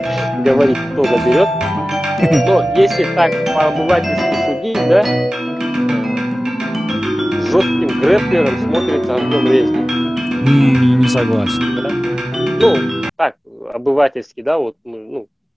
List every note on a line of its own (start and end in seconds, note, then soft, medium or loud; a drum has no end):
0.00 0.30 B1 medium
0.00 0.13 D3 medium
0.00 0.13 D4 medium
0.00 0.13 E4 medium
0.00 high timbale medium
0.05 0.31 E5 medium
0.05 0.31 G#5 medium
0.18 0.30 D3 medium
0.18 0.30 D4 medium
0.18 0.31 E4 medium
0.18 high conga soft
0.18 high timbale medium
0.32 0.45 B1 medium
0.32 0.44 B2 medium
0.32 0.44 B3 medium
0.32 0.45 B4 medium
0.32 high conga soft
0.45 1.12 A1 medium
0.45 0.59 B2 medium
0.45 0.59 B3 medium
0.45 0.59 B4 medium
0.45 high conga medium
0.45 high timbale medium
0.45 low timbale medium
0.61 0.85 E3 medium
0.61 0.85 E4 medium
0.61 0.85 G4 medium
0.61 high conga medium
0.61 high timbale medium
0.75 high timbale medium
0.90 1.02 C3 medium
0.90 1.02 C4 medium
0.90 1.02 C5 medium
0.90 high conga soft
1.04 1.16 E3 medium
1.04 1.16 E4 medium
1.04 1.16 G4 medium
1.04 1.31 E5 medium
1.04 1.31 A5 medium
1.04 high conga loud
1.04 high timbale medium
1.17 1.57 E2 medium
1.17 1.42 C3 medium
1.17 1.42 C4 medium
1.17 1.42 C5 medium
1.17 high conga medium
1.17 high timbale medium
1.32 1.60 E5 medium
1.32 1.60 A5 loud
1.32 high conga soft
1.32 low conga medium
1.32 high timbale medium
1.46 1.71 E3 medium
1.46 1.71 E4 medium
1.46 1.71 G4 medium
1.46 high conga soft
1.46 low conga medium
1.61 2.27 G2 loud
1.61 1.88 G5 medium
1.61 1.89 B5 loud
1.61 high conga medium
1.61 high timbale medium
1.61 low timbale medium
1.75 1.88 D3 medium
1.75 1.88 D4 loud
1.75 1.88 D5 loud
1.75 high conga medium
1.89 2.13 D3 medium
1.89 2.14 D4 medium
1.89 2.14 D5 medium
1.89 2.17 D5 medium
1.89 2.17 G5 loud
1.89 high timbale medium
2.04 high conga soft
2.04 high timbale loud
2.18 2.42 F3 medium
2.18 2.42 F4 medium
2.18 2.42 G4 medium
2.18 2.32 B4 medium
2.18 2.32 E5 medium
2.18 high conga medium
2.32 2.58 B2 loud
2.32 2.87 D5 medium
2.32 2.86 F5 loud
2.32 high timbale medium
2.46 2.58 F3 medium
2.46 2.58 F4 medium
2.46 2.58 G4 medium
2.46 high conga soft
2.46 high timbale medium
2.60 2.74 D2 medium
2.60 2.73 D3 medium
2.60 2.73 D4 medium
2.60 2.73 D5 medium
2.60 high conga soft
2.75 3.41 C2 loud
2.75 2.87 D3 medium
2.75 2.87 D4 medium
2.75 2.88 D5 medium
2.75 high conga medium
2.75 high timbale medium
2.75 low timbale medium
2.90 3.13 E3 medium
2.90 3.14 E4 medium
2.90 3.14 G4 medium
2.90 3.17 A4 medium
2.90 3.17 C5 medium
2.90 high conga medium
2.90 high timbale medium
3.04 high conga soft
3.04 high timbale medium
3.18 3.30 C3 medium
3.18 3.30 C4 loud
3.18 3.45 B4 medium
3.18 3.30 C5 loud
3.18 3.48 D5 medium
3.18 high conga soft
3.32 3.44 E3 medium
3.32 3.44 E4 medium
3.32 3.45 G4 medium
3.32 high conga loud
3.32 high timbale medium
3.46 3.86 E2 medium
3.46 3.70 C3 medium
3.46 3.70 C4 medium
3.46 3.70 C5 loud
3.46 3.74 E5 medium
3.46 3.73 G5 loud
3.46 high conga loud
3.46 high timbale medium
3.60 high conga soft
3.60 low conga medium
3.60 high timbale medium
3.75 3.99 E3 medium
3.75 3.99 E4 medium
3.75 3.99 G4 medium
3.75 4.02 D5 medium
3.75 4.02 F#5 medium
3.75 high conga soft
3.75 low conga medium
3.89 4.16 F#2 loud
3.89 high conga medium
3.89 high timbale loud
4.03 4.15 C3 loud
4.03 4.16 C4 loud
4.03 4.17 C5 medium
4.03 4.16 C5 medium
4.03 4.18 E5 medium
4.03 high conga medium
4.17 4.27 C4 loud
4.17 4.27 E4 loud
4.17 4.27 F#4 loud
4.17 4.28 C5 medium
4.17 4.28 E5 medium
4.17 4.28 F#5 loud
4.17 high conga loud
4.17 high timbale loud
4.32 4.42 F#1 loud
4.32 4.41 C4 loud
4.32 4.41 E4 loud
4.32 4.41 F#4 loud
4.32 4.42 C5 loud
4.32 4.42 E5 loud
4.32 4.42 F#5 loud
4.32 high conga loud
4.32 high timbale loud
4.74 4.85 B1 loud
4.74 4.84 B3 medium
4.74 4.84 D#4 medium
4.74 4.84 F#4 medium
4.74 4.85 B4 loud
4.74 4.85 D#5 medium
4.74 4.84 F#5 medium
4.74 high conga loud
4.74 high timbale loud
5.02 5.14 B1 loud
5.02 5.13 B3 loud
5.02 5.13 D#4 loud
5.02 5.12 F#4 loud
5.02 5.14 B4 loud
5.02 5.14 D#5 loud
5.02 5.13 F#5 loud
5.02 high conga loud
5.02 high timbale loud
5.31 5.60 B3 medium
5.31 5.59 E4 medium
5.31 high conga soft
5.31 high timbale medium
5.47 5.70 D3 medium
5.47 5.70 D4 medium
5.47 5.70 E4 medium
5.47 high conga soft
5.61 5.88 B3 medium
5.61 5.90 D4 medium
5.61 high conga medium
5.61 high timbale medium
5.74 6.15 B1 medium
5.74 5.98 B2 medium
5.74 5.99 B3 medium
5.74 5.99 B4 medium
5.74 high conga loud
5.74 high timbale medium
5.89 5.96 A3 medium
5.89 5.96 E4 medium
5.89 high conga soft
5.89 low conga medium
5.89 high timbale medium
6.03 6.27 B2 medium
6.03 6.44 G3 medium
6.03 6.27 B3 medium
6.03 6.48 B3 medium
6.03 6.27 B4 medium
6.03 high conga soft
6.03 low conga medium
6.17 6.83 A1 medium
6.17 high conga medium
6.17 high timbale medium
6.31 6.44 C3 medium
6.31 6.44 C4 medium
6.31 6.44 C5 loud
6.31 high conga medium
6.45 6.58 C3 medium
6.45 6.73 A3 medium
6.45 6.73 C4 medium
6.45 6.58 C4 medium
6.45 6.58 C5 medium
6.45 high conga soft
6.45 high timbale medium
6.60 6.84 E3 medium
6.60 6.84 E4 medium
6.60 6.84 G4 medium
6.60 high conga soft
6.60 high timbale loud
6.75 6.82 A3 medium
6.75 6.81 D4 medium
6.75 high conga loud
6.89 7.29 G#1 medium
6.89 7.12 C3 medium
6.89 7.13 C4 medium
6.89 7.03 C4 medium
6.89 7.03 E4 medium
6.89 7.13 C5 medium
6.89 high timbale medium
7.03 7.11 D#4 medium
7.03 7.10 F#4 medium
7.03 high conga soft
7.03 high timbale medium
7.17 7.29 D#3 medium
7.17 7.46 D4 medium
7.17 7.29 D#4 medium
7.17 7.45 F4 medium
7.17 7.30 F#4 medium
7.17 high conga soft
7.31 7.98 G1 loud
7.31 7.44 D#3 medium
7.31 7.44 D#4 medium
7.31 7.44 F#4 medium
7.31 high conga medium
7.31 high timbale medium
7.46 7.70 B2 medium
7.46 7.70 B3 medium
7.46 7.70 B4 loud
7.46 high conga medium
7.46 high timbale medium
7.60 7.88 B3 medium
7.60 7.90 E4 loud
7.60 high conga soft
7.60 high timbale medium
7.74 7.98 D3 medium
7.74 7.98 D4 medium
7.74 7.99 F#4 medium
7.74 high conga soft
7.89 8.17 B3 medium
7.89 8.16 D4 medium
7.89 high conga loud
7.89 high timbale medium
8.03 8.43 D2 medium
8.03 8.27 B2 loud
8.03 8.27 B3 medium
8.03 8.27 B4 medium
8.03 high conga loud
8.03 high timbale medium
8.17 8.25 F#3 medium
8.17 8.24 A3 medium
8.17 high conga soft
8.17 low conga medium
8.17 high timbale medium
8.31 8.56 B2 medium
8.31 8.73 G3 medium
8.31 8.76 B3 medium
8.31 8.56 B3 medium
8.31 8.56 B4 medium
8.31 high conga soft
8.46 9.12 F#2 loud
8.46 high conga medium
8.46 high timbale medium
8.46 low timbale medium
8.61 8.73 A2 medium
8.61 8.73 A3 medium
8.61 8.73 A4 medium
8.61 high conga medium
8.74 8.87 A2 medium
8.74 8.87 A3 medium
8.74 9.15 C4 medium
8.74 9.19 F#4 loud
8.74 8.87 A4 medium
8.74 high conga soft
8.74 high timbale medium
8.89 9.12 C3 medium
8.89 9.12 C4 medium
8.89 9.13 E4 medium
8.89 high conga soft
8.89 high timbale medium
9.04 high conga loud
9.17 9.57 B1 loud
9.17 9.41 A2 medium
9.17 9.41 A3 medium
9.17 9.32 B3 medium
9.17 9.33 D4 medium
9.17 9.41 A4 medium
9.17 low timbale medium
9.31 9.39 B3 medium
9.31 9.38 D#4 loud
9.31 high conga soft
9.31 low timbale medium
9.46 9.58 D#3 medium
9.46 9.58 D#4 medium
9.46 9.74 D#4 medium
9.46 9.73 F#4 medium
9.46 9.59 F#4 medium
9.46 low timbale medium
9.60 10.26 E2 medium
9.60 9.72 D#3 medium
9.60 9.73 D#4 medium
9.60 9.73 F#4 medium
9.60 high conga medium
9.60 low timbale medium
9.74 9.98 B2 loud
9.74 9.99 B3 loud
9.74 9.99 B4 loud
9.74 high conga medium
9.74 low timbale medium
9.89 10.17 B3 medium
9.89 10.16 E4 loud
9.89 high conga soft
9.89 high timbale medium
10.04 10.27 D3 medium
10.04 10.27 D4 medium
10.04 10.28 E4 medium
10.04 high conga soft
10.17 10.44 B3 medium
10.17 10.44 D4 loud
10.17 high conga loud
10.17 high timbale medium
10.31 10.71 E2 medium
10.31 10.55 B2 medium
10.31 10.55 B3 medium
10.31 10.55 B4 medium
10.31 high conga medium
10.31 high timbale medium
10.46 10.53 A3 medium
10.46 10.54 E4 medium
10.46 high conga soft
10.46 low conga medium
10.46 high timbale medium
10.60 10.84 B2 medium
10.60 11.01 G3 medium
10.60 10.84 B3 medium
10.60 11.01 B3 medium
10.60 10.84 B4 medium
10.60 high conga soft
10.74 11.41 G2 loud
10.74 high conga medium
10.74 high timbale medium
10.89 11.01 B2 loud
10.89 11.01 B3 medium
10.89 11.01 B4 medium
10.89 high conga medium
11.03 11.15 B2 medium
11.03 11.15 B3 medium
11.03 11.44 B3 medium
11.03 11.48 D4 loud
11.03 11.16 B4 medium
11.03 high timbale medium
11.17 11.41 D3 medium
11.17 11.41 D4 medium
11.17 11.41 F4 medium
11.17 high timbale loud
11.33 high conga loud
11.46 11.86 D2 medium
11.46 11.70 B2 medium
11.46 11.70 B3 medium
11.46 11.61 C4 medium
11.46 11.60 E4 loud
11.46 11.70 B4 medium
11.46 high timbale medium
11.61 11.69 D4 medium
11.61 11.68 G4 loud
11.61 high conga soft
11.61 high timbale medium
11.74 11.86 D3 medium
11.74 11.86 D4 medium
11.74 12.03 D4 medium
11.74 11.87 F4 medium
11.74 12.02 F4 medium
11.74 high conga soft
11.89 12.55 C2 loud
11.89 12.01 D3 medium
11.89 12.01 D4 medium
11.89 12.01 F4 medium
11.89 high conga medium
11.89 high timbale medium
12.03 12.27 B2 medium
12.03 12.27 B3 loud
12.03 12.27 B4 loud
12.03 high conga medium
12.03 high timbale medium
12.18 high conga soft
12.18 high timbale medium
12.32 12.55 E3 medium
12.32 12.60 D4 medium
12.32 12.56 E4 medium
12.32 12.62 F#4 loud
12.32 12.56 G4 medium
12.32 high conga soft
12.47 high conga loud
12.47 high timbale medium
12.60 13.00 G2 loud
12.60 12.84 B2 medium
12.60 12.84 B3 medium
12.60 12.88 E4 medium
12.60 12.87 G4 loud
12.60 12.84 B4 medium
12.60 high conga loud
12.60 high timbale medium
12.75 high conga soft
12.75 low conga medium
12.75 high timbale loud
12.89 13.10 B2 medium
12.89 13.10 B3 medium
12.89 13.02 C4 medium
12.89 13.03 E4 medium
12.89 13.10 B4 medium
12.89 high conga soft
13.03 13.10 F#2 loud
13.03 13.10 G3 medium
13.03 13.10 C4 medium
13.03 high conga medium
13.03 high timbale loud
13.03 low timbale medium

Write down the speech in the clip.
говорить, кто заберет. Но если так по-обывательски судить, да, э, жестким грэплером смотрится Артем Резников. Не согласен. Да? Ну, так, обывательски, да, вот ну,